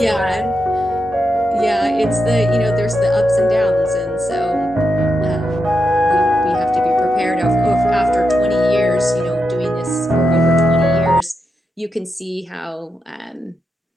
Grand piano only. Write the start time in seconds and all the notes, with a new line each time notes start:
Already playing: F#1 C#2 F#4 A#4
0.17 C#5
0.41 A#4
0.66 F#4
0.89 A#4
1.12 C#5
1.36 A#4
1.58 F#4
1.81 C#4
2.03 A#1
2.26 A#2
2.48 F#4
2.69 A#4
2.93 C#5
3.16 A#4
3.38 F#4
3.61 A#4
3.85 C#5
4.07 A#4
4.31 F#4
4.53 C#4
4.76 G#1
4.98 D#2
5.21 F#4
5.43 B4
5.64 D#5
5.86 B4
6.10 F#4
6.31 B4
6.54 D#5
6.77 B4
6.98 F#4
7.20 D#4
7.42 B1
7.64 B2
7.85 G#4
8.08 B4
8.30 D#5
8.52 B4
8.75 G#4
8.97 B4
9.20 D#5
9.42 B4
9.64 G#4
9.87 D#4
10.09 E1 E2
10.33 E3
10.58 G#4
10.82 C#5
11.06 G#4